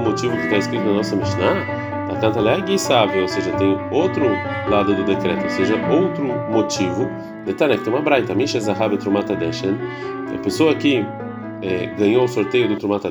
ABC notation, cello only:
X:1
M:5/8
L:1/16
Q:1/4=129
K:Edor
V:1 name="Cello"
z2 B,4 G,2 G,2 | B,8 z2 | z2 C4 D2 D2 | z2 C2 B,2 D2 D2 |
z2 A,2 G,2 B,4 | E,8 z2 | G,2 A,2 B,2 B,4 | A,4 G,2 A,4 |
B,2 C2 D2 C2 C2 | B,4 A,2 A,3 z | B,2 C2 D2 D4 |]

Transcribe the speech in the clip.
motivo que está escrito na nossa Mishnah, Takanta leargisa ave, ou seja, tem outro lado do decreto, ou seja, outro motivo. Detalhe que tem uma braita, Misha Zahabe Trumata Deshen, a pessoa que é, ganhou o sorteio do Trumata